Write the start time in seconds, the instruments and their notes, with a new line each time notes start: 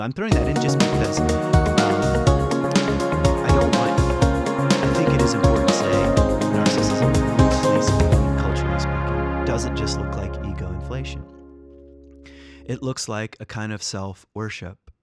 0.31 fm bass C#2, fm electric piano C#3 D#4 F#4 A#4 D#5, analog synth pad D#3 F#3 A#3 F#4, clean electric guitar D#4, kick, closed hi-hat, shaker
0.44 muted clean electric guitar stroke, shaker
0.55 clean electric guitar A#3, fm electric piano D#4 F#4 A#4 F#5, closed hi-hat, shaker
0.68 fm bass C#3, shaker
0.80 fm electric piano D#4 F#4 A#4 D#5, snare, closed hi-hat, shaker
0.93 fm bass C#2, clean electric guitar G#3, shaker
1.04 fm electric piano D#4 F#4 A#4 D#5, muted clean electric guitar stroke, closed hi-hat, shaker
1.17 fm bass D#2, clean electric guitar A#3, shaker
1.28 clean electric guitar A#3, fm electric piano D#4 F#4 A#4 D#5, closed hi-hat, shaker
1.42 shaker
1.53 fm bass D#2, fm electric piano D#4 F#4 A#4 F#5, muted clean electric guitar stroke, kick, closed hi-hat, shaker
1.66 clean electric guitar G#3, closed hi-hat, shaker
1.77 fm electric piano D#4 F#4 A#4 F5, snare, closed hi-hat, shaker
1.90 clean electric guitar F#3, shaker
2.02 fm bass C2, fm electric piano D#4 F#4 A#4 D#5, muted clean electric guitar stroke, open hi-hat, shaker
2.15 clean electric guitar A#3, shaker
2.26 fm bass C#2, fm electric piano C#3 C#4 F4 G#4 C#5, analog synth pad C#3 F3 G#3 F4, clean electric guitar C#4, kick, closed hi-hat, shaker
2.39 muted clean electric guitar stroke, shaker
2.50 clean electric guitar A#3, fm electric piano C#4 F4 G#4 C#5, closed hi-hat, shaker
2.64 fm bass C#3, shaker
2.75 fm electric piano C#4 F4 G#4 C#5, snare, closed hi-hat, shaker
2.88 fm bass C#2, clean electric guitar G#3, shaker
2.99 fm electric piano C#4 F4 G#4 C#5 C6, muted clean electric guitar stroke, closed hi-hat, shaker
3.12 fm bass D#2, clean electric guitar C#4, shaker
3.24 fm electric piano C#4 F4 G#4 C#5 A#5, clean electric guitar C#4, kick, closed hi-hat, shaker
3.37 shaker
3.48 fm bass D#2, fm electric piano C#4 F4 G#4 C#5 G#5, muted clean electric guitar stroke, kick, closed hi-hat, shaker
3.61 clean electric guitar A#3, closed hi-hat, shaker
3.72 fm electric piano C#4 F4 G#4 C5 F5, snare, closed hi-hat, shaker
3.85 clean electric guitar G#3, shaker
3.97 fm bass C2, fm electric piano C#4 F4 G#4 C#5, muted clean electric guitar stroke, kick, open hi-hat, shaker
4.10 clean electric guitar C#4, shaker
4.21 fm bass C#2, fm electric piano C#3 C#4 F4 A#4 C5, clean electric guitar A#3, analog synth pad A#3 C4, kick, closed hi-hat, shaker
4.34 muted clean electric guitar stroke, shaker
4.46 clean electric guitar G#3, fm electric piano C#4 F4 A#4 C#5, closed hi-hat, shaker
4.58 fm bass C#3, shaker
4.70 fm electric piano C#4 F4 A#4 C5, snare, closed hi-hat, shaker
4.83 fm bass C#2, clean electric guitar G#3, shaker
4.94 fm electric piano C#4 F4 A#4 C5, muted clean electric guitar stroke, closed hi-hat, shaker
5.07 fm bass C#2, clean electric guitar A#3, shaker
5.19 clean electric guitar A#3, fm electric piano C#4 F4 A#4 C#5, closed hi-hat, shaker
5.32 shaker
5.43 fm bass C#2, fm electric piano C#4 F4 A#4 C#5, muted clean electric guitar stroke, kick, closed hi-hat, shaker
5.56 clean electric guitar G#3, closed hi-hat, shaker
5.67 fm electric piano C#4 F4 A#4 D#5, snare, closed hi-hat, shaker
5.80 clean electric guitar G#3, shaker
5.92 fm bass G1, fm electric piano C#4 F4 A#4 C5, muted clean electric guitar stroke, open hi-hat, shaker
6.05 clean electric guitar A#3, shaker
6.17 fm bass G#1, fm electric piano G#2 C4 D#4 G#4 C5, analog synth pad C3 D#3 G#3 D#4, clean electric guitar G#3, kick, closed hi-hat, shaker
6.29 muted clean electric guitar stroke, shaker
6.41 clean electric guitar G#3, fm electric piano C4 D#4 G#4 C5, closed hi-hat, shaker
6.54 fm bass G#2, shaker
6.65 fm electric piano C4 D#4 G#4 C5, snare, closed hi-hat, shaker
6.78 fm bass G#1, clean electric guitar A#3, closed hi-hat, shaker
6.90 fm electric piano C4 D#4 G#4 D#5, muted clean electric guitar stroke, closed hi-hat, shaker
7.02 fm bass C2, clean electric guitar A#3, shaker
7.14 clean electric guitar G#3, fm electric piano C4 D#4 G#4 D#5, kick, closed hi-hat, shaker
7.27 shaker
7.38 fm bass C2, fm electric piano C4 D#4 G#4 C5, muted clean electric guitar stroke, kick, closed hi-hat, shaker
7.51 clean electric guitar C4, closed hi-hat, shaker
7.63 fm electric piano C4 D#4 G#4 C5, closed hi-hat, high tom, shaker
7.76 clean electric guitar A#3, shaker
7.87 fm bass C2, fm electric piano C4 D#4 G#4 C5, muted clean electric guitar stroke, mid tom, open hi-hat, shaker
8.00 clean electric guitar G#3, floor tom, shaker
8.10 fm bass C#2, fm electric piano C#2 C#4 F4 G#4, analog synth pad C#3 F3 G#3 F4, clean electric guitar G#3, kick, shaker
8.15 fm electric piano C#5